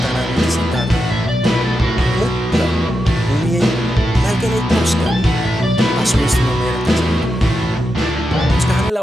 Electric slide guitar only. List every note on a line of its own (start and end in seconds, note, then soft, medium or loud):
0.75 0.91 A5 loud
0.93 1.09 F#5 medium
1.10 1.27 E5 medium
1.29 1.45 D5 medium
1.46 1.63 B4 medium
1.64 1.81 A4 medium
1.83 1.99 F#4 medium
2.01 3.58 F#4 medium
5.07 5.24 A5 medium
5.26 5.42 F#5 medium
5.44 5.61 E5 medium
5.63 5.79 D5 medium
5.81 5.97 B4 medium
5.99 6.15 A4 medium
6.18 6.33 F#4 medium
6.35 7.93 F#4 medium
8.34 8.51 A5 medium